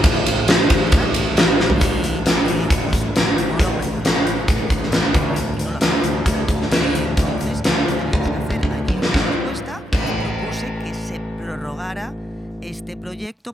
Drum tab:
CC |----------------|----------------|----------------|----------------|
RD |x-x-x-x-x-x-x---|----------------|----------------|----------------|
HH |----------------|x-x-x-x-x-x-x-x-|x-x-x-x-x-x-x-x-|x-x-x-x-x-x-x-x-|
SD |----o-------o-o-|----o-------o---|----o------oo---|----o------oo---|
FT |---------------o|----------------|----------------|----------------|
BD |o-----o-o-------|o-------o-o-----|o-------o-o---o-|--------o-o-----|

CC |----------------|------x---------|----------------|
RD |----------------|----------------|----------------|
HH |x-x-x-x---------|----------------|----------------|
SD |----o----------o|o---------------|----------------|
FT |----------------|----------------|----------------|
BD |o-------oo-oo-o-|o-----o---------|----------------|